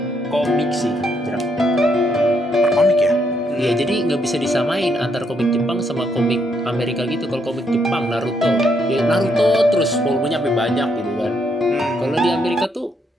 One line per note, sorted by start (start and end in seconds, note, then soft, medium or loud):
0.00 0.40 C3 medium
0.00 0.43 A#3 medium
0.00 0.42 C4 medium
0.00 0.23 E4 medium
0.25 0.45 E4 medium
0.43 0.97 G2 medium
0.43 4.99 D3 medium
0.43 0.80 B3 medium
0.43 2.14 D4 medium
0.43 1.36 F4 medium
0.80 1.57 B3 medium
1.00 1.53 G2 medium
1.00 1.58 G5 medium
1.37 1.93 F4 medium
1.57 2.11 G2 medium
1.57 2.69 B3 medium
1.57 1.76 E5 loud
1.77 2.14 E5 medium
1.94 2.51 F4 medium
2.14 2.68 G2 medium
2.14 2.70 D4 medium
2.14 2.52 D5 medium
2.52 2.70 F4 medium
2.52 2.71 D5 medium
2.72 3.25 G2 medium
2.72 4.39 D5 loud
3.09 3.87 B3 medium
3.31 3.83 G2 medium
3.68 4.22 F4 medium
3.87 4.39 G2 medium
3.87 4.99 B3 medium
4.23 4.79 F4 medium
4.44 4.96 G2 medium
4.44 4.98 D4 medium
4.82 4.99 F4 medium
5.02 5.54 C3 medium
5.39 6.17 A#3 medium
5.59 6.11 C3 medium
5.96 6.51 E4 medium
6.16 6.68 C3 medium
6.16 7.27 A#3 medium
6.53 7.06 E4 medium
6.73 7.24 C3 medium
6.73 7.27 C4 medium
7.08 8.20 E4 medium
7.29 7.81 C3 medium
7.67 8.43 A#3 medium
7.85 8.38 C3 medium
7.85 8.40 G5 medium
8.25 8.78 E4 medium
8.41 8.95 C3 medium
8.41 9.54 A#3 medium
8.41 8.58 E5 medium
8.59 8.96 E5 loud
8.79 9.56 E4 medium
8.98 9.33 A#2 medium
8.98 9.35 D5 medium
9.34 9.55 A2 medium
9.34 9.53 D5 medium
9.54 10.08 G2 medium
9.54 11.20 D5 loud
9.92 10.68 B3 medium
10.12 10.64 G2 medium
10.46 11.03 F4 medium
10.67 11.20 G2 medium
10.67 11.78 B3 medium
11.04 11.59 F4 medium
11.24 11.76 G2 medium
11.24 12.65 D4 medium
11.61 11.79 F4 medium
11.79 12.33 G2 medium
11.79 11.98 A#5 loud
12.17 12.65 B3 medium
12.17 12.36 A#5 loud
12.36 12.65 G2 medium
12.57 12.65 A#5 medium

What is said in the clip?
komik sih, jerak. hmm. Per komik ya? Hmm. Iya, jadi nggak bisa disamain antara komik Jepang sama komik Amerika gitu. Kalau komik Jepang Naruto, ya Naruto terus volumenya sampai banyak gitu kan. Hmm. Kalau di Amerika tuh